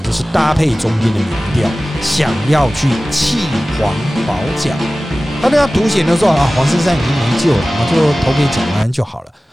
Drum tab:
CC |----------------|----------------|----------------|----------------|
HH |o---o-----------|o---o---o---o---|o---o---o---o---|o---o---o---o---|
SD |----o---o-o-o-o-|----o-------o---|----o-------o---|----o-------o---|
BD |o-----o-o-------|o-----o-o-------|o-----o-o-----o-|------o-o-------|

CC |----------------|x-x-x-x-x-x-x-x-|x-x-x-x-x-x-x-x-|
HH |o---o-----------|----------------|----------------|
SD |----o---o---o-o-|----o-------o---|----o-------o---|
BD |o-----o-o-------|o------oo------o|o------oo-------|